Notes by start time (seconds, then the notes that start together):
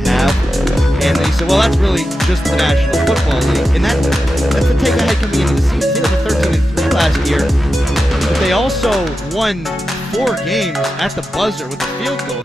Already playing: C#3 F#3 A3 G#4
0.05 F#1 B4, open hi-hat, ride, shaker
0.19 B4, snare, closed hi-hat, shaker
0.29 kick, snare, clap, closed hi-hat, ride, shaker
0.43 E1, ride
0.53 open hi-hat, ride, shaker
0.67 finger snap, closed hi-hat, shaker
0.77 C#2 E3 G#3 E4 B4, kick, closed hi-hat, ride, shaker
1.01 E2 C#5, open hi-hat, shaker
1.15 E2, finger snap, closed hi-hat, shaker
1.25 kick, snare, clap, closed hi-hat, ride, shaker
1.39 finger snap
1.49 C#2, open hi-hat, ride, shaker
1.63 closed hi-hat, shaker
1.73 kick, closed hi-hat, ride, shaker
1.87 snare
1.97 open hi-hat, ride, shaker
2.11 snare, closed hi-hat, shaker
2.21 kick, snare, clap, closed hi-hat, ride, shaker
2.35 ride
2.45 D2 E5, open hi-hat, ride, shaker
2.59 E5, finger snap, closed hi-hat, ride, shaker
2.69 C#5, kick, closed hi-hat, ride, shaker
2.83 C#5
2.93 E2 E5, open hi-hat, ride, shaker
3.07 E2 E5, finger snap, closed hi-hat, shaker
3.17 kick, snare, clap, closed hi-hat, ride, shaker
3.31 C#2, finger snap
3.41 snare, open hi-hat, ride, shaker
3.55 C#2, snare, closed hi-hat, ride, shaker
3.65 C#2, kick, closed hi-hat, ride, shaker
3.79 snare
3.89 C#2, snare, open hi-hat, ride, shaker
4.03 snare, closed hi-hat, shaker
4.13 kick, clap, closed hi-hat, ride, shaker
4.27 C#2, snare, ride
4.37 snare, open hi-hat, shaker
4.51 finger snap, closed hi-hat, ride, shaker
4.61 C#2 B4, kick, closed hi-hat, ride, shaker
4.85 E2 C#5, open hi-hat, shaker
4.99 E2, finger snap, closed hi-hat, shaker
5.09 kick, snare, clap, closed hi-hat, ride, shaker
5.23 finger snap
5.33 C#2, open hi-hat, ride, shaker
5.47 closed hi-hat, shaker
5.57 kick, closed hi-hat, ride, shaker
5.71 snare
5.81 C#5, open hi-hat, ride, shaker
5.95 C#5, snare, closed hi-hat, shaker
6.05 C#5, kick, snare, clap, closed hi-hat, ride, shaker
6.19 ride
6.29 D2, open hi-hat, ride, shaker
6.43 finger snap, closed hi-hat, ride, shaker
6.53 kick, closed hi-hat, ride, shaker
6.77 E2 C#5, open hi-hat, ride, shaker
6.91 E2, finger snap, closed hi-hat, shaker
7.01 kick, snare, clap, closed hi-hat, ride, shaker
7.15 C#2, finger snap, clap
7.25 open hi-hat, ride, shaker
7.39 C#2, snare, closed hi-hat, shaker
7.49 C#2, kick, closed hi-hat, ride, shaker
7.63 snare
7.73 B4, kick, open hi-hat, ride, shaker
7.87 B4, snare, closed hi-hat, shaker
7.97 C#2, kick, snare, clap, closed hi-hat, ride, shaker
8.11 snare
8.21 D2, snare, open hi-hat, ride, shaker
8.35 snare, closed hi-hat, shaker
8.45 C#3 F#3 A3 F#4 B4, closed hi-hat, impact, shaker
8.69 C#5, shaker
8.83 C#4 F#4 A4, finger snap, closed hi-hat, shaker
8.93 clap, closed hi-hat, shaker
9.07 finger snap
9.18 shaker
9.31 closed hi-hat, shaker
9.41 closed hi-hat, shaker
9.65 C#4 F#4 A4, shaker
9.79 closed hi-hat, shaker
9.89 clap, closed hi-hat, shaker
10.13 E5, shaker
10.27 E5, finger snap, closed hi-hat, shaker
10.37 C#5, closed hi-hat, shaker
10.51 C#5
10.61 E5, shaker
10.75 C#4 F#4 G#4 E5, finger snap, closed hi-hat, shaker
10.85 clap, closed hi-hat, shaker
10.99 finger snap
11.10 shaker
11.23 closed hi-hat, shaker
11.33 C#4 F#4 A4, closed hi-hat, shaker
11.58 shaker
11.71 closed hi-hat, shaker
11.81 C#4 F#4 B4, clap, closed hi-hat, shaker
12.05 C#4 F#4 B4, shaker
12.19 finger snap, closed hi-hat, shaker
12.29 B4, closed hi-hat, riser, shaker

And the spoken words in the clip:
have. And then he said, "Well, that's really just the National Football League," and that that's the take I had coming into the season. Steelers were thirteen and three last year, but they also won four games at the buzzer with a field goal